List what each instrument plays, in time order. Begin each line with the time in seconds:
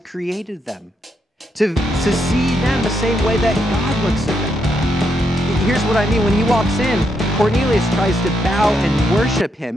0.32 closed hi-hat
0.68 closed hi-hat
1.04 closed hi-hat
1.40 closed hi-hat
1.77 picked electric bass D1, distorted electric guitar D2 A2 D3, kick, ride
1.92 picked electric bass F1, distorted electric guitar F2 C3 F3, kick
1.96 ride
2.12 snare, ride
2.30 kick, ride
2.48 ride
2.64 picked electric bass G1, distorted electric guitar G2 D3 G3, kick, ride
2.83 picked electric bass G#1, distorted electric guitar G#2 D#3 G#3, snare, ride
3.02 ride
3.18 picked electric bass F1, distorted electric guitar F2 C3 F3, kick, ride
3.38 kick, snare, ride
3.55 picked electric bass G#1, distorted electric guitar G#2 D#3 G#3, snare, ride
3.74 picked electric bass G1, distorted electric guitar G2 D3 G3, kick, ride
3.91 picked electric bass A1, distorted electric guitar A2 E3 A3, ride
4.10 picked electric bass D1, distorted electric guitar D2 A2, kick, ride
4.21 snare
4.28 picked electric bass G1, distorted electric guitar G2 D3 G3, snare, ride
4.47 picked electric bass D1, distorted electric guitar D2 A2, ride
4.63 picked electric bass D1, distorted electric guitar D2 A2 D3, kick, ride
4.82 picked electric bass F1, distorted electric guitar F2 C3 F3, kick, ride
5.00 snare, ride
5.19 kick, ride
5.37 ride
5.55 picked electric bass G1, distorted electric guitar G2 D3 G3, kick, ride
5.68 snare
5.73 picked electric bass G#1, distorted electric guitar G#2 D#3 G#3, snare, ride
5.94 ride
6.10 picked electric bass F1, distorted electric guitar F2 C3 F3, kick, ride
6.29 kick, snare, ride
6.46 picked electric bass G#1, distorted electric guitar G#2 D#3 G#3, snare, ride
6.64 picked electric bass G1, distorted electric guitar G2 D3 G3, kick, ride
6.81 picked electric bass A1, distorted electric guitar A2 E3 A3, ride
6.99 picked electric bass D1, distorted electric guitar D2 A2, kick, ride
7.19 picked electric bass G1, distorted electric guitar G2 D3 G3, snare, ride
7.36 picked electric bass D1, distorted electric guitar D2 A2, snare
7.53 picked electric bass G1, distorted electric guitar G2 D3 G3, kick, ride
7.71 picked electric bass A#1, distorted electric guitar A#2 F3 A#3, kick, ride
7.91 snare, ride
8.08 kick, ride
8.26 ride
8.44 picked electric bass C2, distorted electric guitar C3 G3 C4, kick, ride
8.62 picked electric bass C#2, distorted electric guitar C#3 G#3 C#4, snare, ride
8.81 ride
8.98 picked electric bass A#1, distorted electric guitar A#2 F3 A#3, kick, ride
9.17 picked electric bass C2, distorted electric guitar C3 G3 C4, kick, snare, ride
9.35 snare, ride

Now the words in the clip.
created them, to, to see them the same way that God looks at them. Here's what I mean. When he walks in, Cornelius tries to bow and worship him.